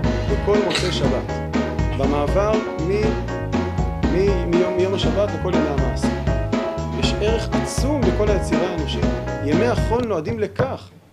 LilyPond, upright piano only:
<<
  \new Staff \with { instrumentName = "Upright piano" } { \time 4/4 \key gis \minor \tempo 4 = 120 << { r1 | r2. <e' cis''>8 <ais' fis''>8~ | <ais' fis''>8 r4. <g' dis''>8 <ais' g''>8 <cis'' ais''>4 | r2 r8 gis''8 <e'' fis'' cis'''>8 <b' e'' gis''>8~ |
<b' e'' gis''>8 r2 r8 cis''8 <fis' dis''>8 | } \\ { <dis' gis' b' dis''>16 r16 <dis' gis' b' dis''>8 r16 <dis' gis' b' dis''>8 r16 <dis' gis' b' dis''>16 r16 <dis' gis' b' dis''>8 r16 <dis' gis' b' dis''>8 r16 | <cis' fis' ais' cis''>16 r16 <cis' fis' ais' cis''>8 r16 <cis' fis' ais' cis''>8 r16 <cis' fis' ais' cis''>16 r16 <cis' fis' ais' cis''>8 r4 | <dis' g' ais' dis''>16 r16 <dis' g' ais' cis''>8 r16 <dis' g' ais' dis''>8 r4. r16 <e' gis' cis'' e''>8~ | <e' gis' cis'' e''>16 r16 <e' gis' cis'' e''>8 r16 <e' gis' cis'' e''>8 r16 <e' gis' cis'' e''>16 r16 <e' gis' cis'' e''>8 r4 |
<dis' gis' b' dis''>16 r16 <dis' gis' b' dis''>8 r16 <dis' gis' b' dis''>8 r16 <dis' gis' b' dis''>16 r16 <dis' gis' b' dis''>8 r4 | } >> }
  \new Staff \with { instrumentName = "Upright piano" } { \clef bass \time 4/4 \key gis \minor gis,4. r2 r8 | r1 | dis4. r2 cis8~ | cis4 r2. |
gis,4. r2 r8 | }
>>